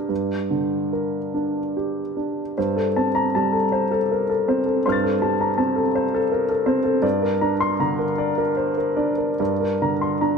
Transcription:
Already playing: D4 G4 A#4
0.09 G2
0.51 D3
0.93 A#4
1.34 D4
1.77 G4
2.17 D4
2.58 G2 C5
2.76 A4
2.96 C4 A5
3.15 A#5
3.35 G3 A5
3.53 A4
3.72 C5
3.92 A4
4.11 A#4
4.29 A4
4.48 C4 C5
4.66 A4
4.86 G2 C5 C6 F6
4.92 A6
5.04 A4
5.22 G3 A5
5.41 A#5
5.58 C4 A5
5.76 A4
5.95 C5
6.14 A4
6.32 A#4
6.49 A4
6.66 C4 C5
6.84 A4
7.02 G2 D5
7.22 A#4
7.41 D4 A#5
7.61 C6
7.80 D3 A#5
7.99 A#4
8.18 D5
8.38 A#4
8.57 C5
8.78 A#4
8.97 D4 D5
9.18 A#4
9.40 G2 D5
9.60 A#4
9.82 D3 A#5
10.01 C6
10.21 D4 A#5

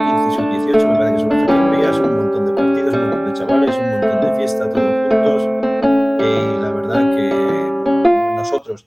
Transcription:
Already playing: D3 A3 D4
0.38 F2 D4
0.74 A3
0.95 D3
1.31 D4
1.48 A2 E3 G3 C#4 G4
1.84 G3
2.04 E3
2.57 E2 C#4
2.93 G3
3.12 E3
3.49 C#4
3.67 D2 C4
4.02 A3
4.22 D3
4.75 A2 C4
5.10 A3
5.26 D3
5.63 C4
5.82 A2 C#4
6.19 G3
6.37 E3
6.93 E2 C#4
7.31 G3
7.49 E3
7.86 C#4
8.04 D2 F4

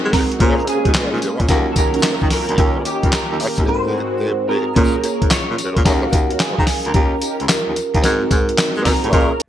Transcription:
Already playing: G#3 C4 D#4 F#4 A#4
0.05 G#3
0.12 C4 F#4 G#4 A#4, kick, snare, open hi-hat, tambourine
0.32 closed hi-hat
0.39 A#2 G#3 A#3 C#4 F4 G#4 A#4 C5, kick, closed hi-hat
0.67 A#3 C#4 G#4, closed hi-hat, tambourine
0.85 G#2, kick, closed hi-hat
0.94 A#2, snare, clap, closed hi-hat, tambourine
1.13 A#2
1.22 closed hi-hat, tambourine
1.40 A#2, kick, closed hi-hat
1.48 D#2 D#3 F#3 C#4 F4 F#4 A#4, kick, snare, closed hi-hat, tambourine
1.72 A4, kick, tambourine
1.76 D#2 A#4, closed hi-hat
1.94 C#4 D#4 F#4, closed hi-hat
2.03 snare, clap, closed hi-hat, tambourine
2.22 D#3, kick
2.30 A#4, snare, open hi-hat, tambourine
2.49 D2, closed hi-hat
2.56 D#2 C#4 D#4 F4 G4 A#4, kick, closed hi-hat
2.84 C#4 D#4 G4, closed hi-hat, tambourine
3.03 C#2, kick, closed hi-hat
3.12 D#2 A#4, snare, clap, closed hi-hat, tambourine
3.31 D#2
3.40 open hi-hat, tambourine
3.58 D#2, kick, closed hi-hat
3.65 G#2 G#3 C4 D#4 F#4 A4 C5
3.74 A#4
3.85 C4 F#4 G#4
4.48 C4 F#4 G#4 A#4
4.75 A#2 A#3 C#4 F4 G#4 A#4 C#5, kick, closed hi-hat
5.03 A#3 C#4 G#4, closed hi-hat, tambourine
5.22 G#2, kick, closed hi-hat
5.31 A#2 C#5, snare, clap, closed hi-hat, tambourine
5.50 A#2
5.58 closed hi-hat, tambourine
5.77 A#2, kick, closed hi-hat
5.84 D#2 C#4 F#4 A#4 F5, kick, snare, closed hi-hat, tambourine
6.13 D#2, kick, closed hi-hat, tambourine
6.30 C#4 D#4 F#4, closed hi-hat
6.40 G#4, snare, clap, closed hi-hat, tambourine
6.58 D#3, kick
6.67 snare, open hi-hat, tambourine
6.85 D2 A#4, closed hi-hat
6.94 D#2 C#4 D#4 F4 G4 A#4, kick, closed hi-hat
7.21 C#4 D#4 G4, closed hi-hat, tambourine
7.40 C#2, closed hi-hat
7.49 D#2, snare, clap, closed hi-hat, tambourine
7.68 D#2
7.76 closed hi-hat, tambourine
7.94 D#2, kick, closed hi-hat
8.02 G#2 C4 D#4 F#4 A#4, snare, closed hi-hat, tambourine
8.21 C4 F#4 G#4
8.31 G#2, kick, closed hi-hat, tambourine
8.49 closed hi-hat
8.58 snare, clap, closed hi-hat, tambourine
8.77 G#3
8.85 C4 F#4 G#4 A#4, kick, snare, open hi-hat, tambourine
9.04 A2, closed hi-hat
9.11 A#2 C#4 F4 G#4 A#4, kick, closed hi-hat
9.20 C#5

